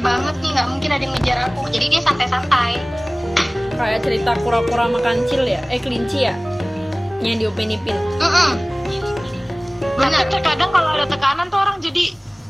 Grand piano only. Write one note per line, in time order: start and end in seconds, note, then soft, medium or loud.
0.02 0.28 E3 medium
0.02 0.28 E4 medium
0.02 0.29 G4 medium
0.34 0.60 C3 medium
0.34 0.60 C4 medium
0.34 0.61 C5 medium
0.66 0.93 D#3 medium
0.66 0.93 D#4 medium
0.66 0.93 F4 medium
0.99 1.25 D#3 medium
0.99 1.25 D#4 medium
0.99 1.25 F4 medium
1.31 1.57 D#3 medium
1.31 1.57 D#4 medium
1.31 1.57 F4 medium
1.63 1.76 D3 medium
1.63 1.76 D4 medium
1.63 1.76 D5 medium
1.79 2.05 D3 medium
1.79 2.05 D4 medium
1.79 2.06 D5 medium
2.11 2.37 F3 medium
2.11 2.37 F4 medium
2.11 2.37 G#4 medium
2.44 2.56 D3 medium
2.44 2.57 D4 medium
2.44 2.57 D5 medium
2.59 2.85 F3 medium
2.59 2.85 F4 medium
2.59 2.86 G#4 medium
2.91 3.18 D#3 medium
2.91 3.18 D#4 medium
2.91 3.18 D#5 medium
3.23 3.50 G3 medium
3.23 3.50 G4 medium
3.23 3.50 A#4 medium
3.56 3.82 G3 medium
3.56 3.82 G4 medium
3.56 3.82 A#4 medium
3.89 4.14 G3 medium
3.89 4.15 G4 medium
3.89 4.15 A#4 medium
4.19 4.33 F3 medium
4.19 4.33 F4 medium
4.19 4.33 F5 medium
4.35 4.62 F3 medium
4.35 4.62 F4 medium
4.35 4.62 F5 medium
4.68 4.94 G#3 medium
4.68 4.94 G#4 medium
4.68 4.94 C5 medium
5.00 5.13 F3 medium
5.00 5.13 F4 medium
5.00 5.13 F5 medium
5.16 5.42 B3 medium
5.16 5.42 B4 medium
5.16 5.42 D5 medium
5.49 5.61 D#3 medium
5.49 5.62 D#4 medium
5.49 5.62 D#5 medium
5.79 6.06 G3 medium
5.79 6.06 G4 medium
5.79 6.06 G5 medium
6.12 6.39 A#3 medium
6.12 6.39 A#4 medium
6.12 6.39 A#5 medium
6.44 6.57 D#4 medium
6.44 6.57 D#5 medium
6.44 6.58 D#6 medium
6.61 6.87 A#3 medium
6.61 6.87 A#4 medium
6.61 6.87 A#5 medium
6.93 7.19 G3 medium
6.93 7.19 G4 medium
6.93 7.19 G5 medium
7.24 7.51 A#3 medium
7.24 7.51 A#4 medium
7.24 7.51 A#5 medium
7.56 7.69 F#4 medium
7.56 7.70 F#5 medium
7.56 7.70 F#6 medium
7.72 7.99 A#3 medium
7.72 7.99 A#4 medium
7.72 7.99 A#5 medium
8.05 8.31 C4 medium
8.05 8.31 C5 medium
8.05 8.32 C6 medium
8.37 8.63 G#3 medium
8.37 8.63 G#4 medium
8.37 8.64 G#5 medium
8.70 8.96 C4 medium
8.70 8.96 C5 medium
8.70 8.96 C6 medium
9.01 9.14 F4 medium
9.01 9.14 F5 medium
9.01 9.15 F6 medium
9.17 9.43 C4 medium
9.17 9.43 C5 medium
9.17 9.44 C6 medium
9.49 9.76 F3 medium
9.49 9.76 F4 medium
9.49 9.76 F5 medium
9.81 10.08 G#3 medium
9.81 10.08 G#4 medium
9.81 10.08 G#5 medium
10.13 10.27 D#4 medium
10.13 10.27 D#5 medium
10.13 10.27 D#6 medium
10.29 10.55 G3 medium
10.29 10.56 G4 medium
10.29 10.56 G5 medium
10.61 10.88 G#3 medium
10.61 10.88 G#4 medium
10.61 10.88 G#5 medium
10.94 11.20 G3 medium
10.94 11.20 G4 medium
10.94 11.20 G5 medium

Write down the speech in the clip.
banget nih nggak mungkin ada yang ngejar aku. Jadi dia santai-santai. Kayak cerita kura-kura makan cil ya? Eh kelinci ya? Yang diupin ipin Mm-mm. tapi benar. terkadang kalau ada tekanan tuh orang jadi